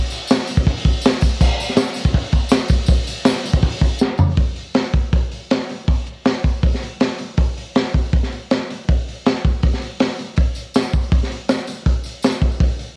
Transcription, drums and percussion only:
0.10 open hi-hat, tambourine
0.28 snare, open hi-hat, tambourine
0.47 open hi-hat, tambourine
0.57 kick
0.67 kick, open hi-hat
0.84 kick, open hi-hat, tambourine
1.02 open hi-hat, tambourine
1.06 snare
1.21 kick, open hi-hat, tambourine
1.41 kick, crash, tambourine
1.60 open hi-hat, tambourine
1.69 snare
1.76 snare, open hi-hat, tambourine
1.94 open hi-hat, tambourine
2.05 kick
2.14 kick, open hi-hat
2.32 kick, open hi-hat, tambourine
2.49 snare, open hi-hat, tambourine
2.68 kick, open hi-hat, tambourine
2.86 kick, open hi-hat, tambourine
3.07 open hi-hat, tambourine
3.24 snare, open hi-hat, tambourine
3.36 snare
3.44 open hi-hat, tambourine
3.53 kick
3.62 kick, open hi-hat
3.81 kick, open hi-hat, tambourine
3.99 snare, tambourine
4.18 floor tom, tambourine
4.37 kick, open hi-hat
4.56 open hi-hat
4.74 snare, open hi-hat
4.94 kick, open hi-hat
5.13 kick, open hi-hat
5.31 open hi-hat
5.50 snare, open hi-hat
5.69 open hi-hat
5.88 kick, open hi-hat
6.07 open hi-hat
6.25 snare, open hi-hat
6.44 kick, open hi-hat
6.63 kick, open hi-hat
6.74 snare
6.83 open hi-hat
7.00 snare, open hi-hat
7.18 open hi-hat
7.37 kick, open hi-hat
7.57 open hi-hat
7.75 snare, open hi-hat
7.94 kick, open hi-hat
8.13 kick, open hi-hat
8.23 snare
8.32 open hi-hat
8.50 snare, open hi-hat
8.70 open hi-hat
8.89 kick, open hi-hat
9.08 open hi-hat
9.26 snare, open hi-hat
9.45 kick, open hi-hat
9.63 kick, open hi-hat
9.73 snare
9.82 open hi-hat
10.00 snare, open hi-hat
10.18 open hi-hat
10.36 kick, open hi-hat
10.55 open hi-hat, tambourine
10.74 snare, open hi-hat, tambourine
10.82 tambourine
10.93 kick, open hi-hat, tambourine
11.04 tambourine
11.12 kick, open hi-hat
11.23 snare
11.31 open hi-hat, tambourine
11.49 snare, open hi-hat, tambourine
11.67 open hi-hat, tambourine
11.86 kick, open hi-hat
12.04 open hi-hat, tambourine
12.23 snare, open hi-hat, tambourine
12.32 tambourine
12.42 kick, open hi-hat
12.51 tambourine
12.60 kick, open hi-hat
12.79 open hi-hat, tambourine

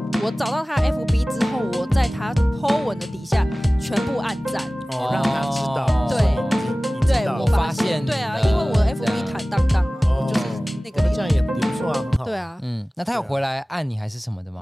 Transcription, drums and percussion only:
0.13 snare, closed hi-hat
0.46 closed hi-hat
0.77 kick, closed hi-hat
1.08 kick, closed hi-hat
1.41 snare, closed hi-hat
1.73 closed hi-hat
1.92 kick, closed hi-hat
2.04 closed hi-hat
2.36 kick, closed hi-hat
2.68 snare, closed hi-hat
3.01 closed hi-hat
3.33 kick, closed hi-hat
3.52 snare
3.64 kick, closed hi-hat
3.96 snare, closed hi-hat
4.29 closed hi-hat
4.48 closed hi-hat
4.59 closed hi-hat
4.92 closed hi-hat
5.24 snare, closed hi-hat
5.43 closed hi-hat
5.56 closed hi-hat
5.88 kick, closed hi-hat
6.19 kick, closed hi-hat
6.51 snare, closed hi-hat
6.84 closed hi-hat
7.02 kick, closed hi-hat
7.14 closed hi-hat
7.47 kick, closed hi-hat
7.79 snare, closed hi-hat
8.12 closed hi-hat
8.43 kick, closed hi-hat
8.74 kick, closed hi-hat
9.07 snare, closed hi-hat
9.39 closed hi-hat
9.57 kick, closed hi-hat
9.69 kick, closed hi-hat
10.02 kick, closed hi-hat
10.34 snare, closed hi-hat
10.67 closed hi-hat
10.98 kick, closed hi-hat
11.30 kick, closed hi-hat
11.62 snare, closed hi-hat
11.94 closed hi-hat
12.13 kick, closed hi-hat

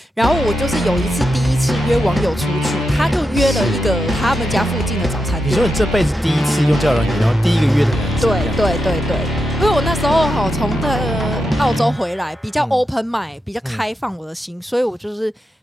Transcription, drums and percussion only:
0.24 kick, snare, ride
0.48 ride
0.73 snare, ride
0.97 kick, ride
1.21 kick, snare, ride
1.45 kick, ride
1.69 snare, ride
1.93 kick, ride
2.16 kick, snare, ride
2.41 ride
2.65 snare, ride
2.89 kick, ride
3.12 kick, snare, ride
3.37 kick, ride
3.60 snare, ride
3.85 kick, ride
4.08 kick, snare, crash
4.33 ride
4.56 snare, ride
4.80 kick, ride
5.04 kick, snare, ride
5.29 kick, ride
5.52 snare, ride
5.77 kick, ride
6.00 kick, snare
6.12 snare
6.36 snare
6.48 snare
6.71 snare
6.83 snare
6.96 kick
7.08 snare
7.20 snare
7.44 snare
7.55 snare
7.68 snare
7.80 snare
7.92 kick, crash
8.16 kick, crash
8.29 crash
8.41 kick, crash
8.53 crash
8.65 kick, crash
8.77 crash
8.89 kick, crash
9.02 crash
9.14 kick, crash
9.25 crash
9.38 kick, crash
9.50 crash
9.62 kick, crash
9.73 crash
9.86 kick, crash
9.98 crash
10.10 snare
10.21 snare
10.34 high tom
10.46 high tom
10.58 high tom
10.71 mid tom
10.83 mid tom
10.95 mid tom
11.08 mid tom
11.20 mid tom
11.32 floor tom
11.44 floor tom
11.51 kick, snare, crash

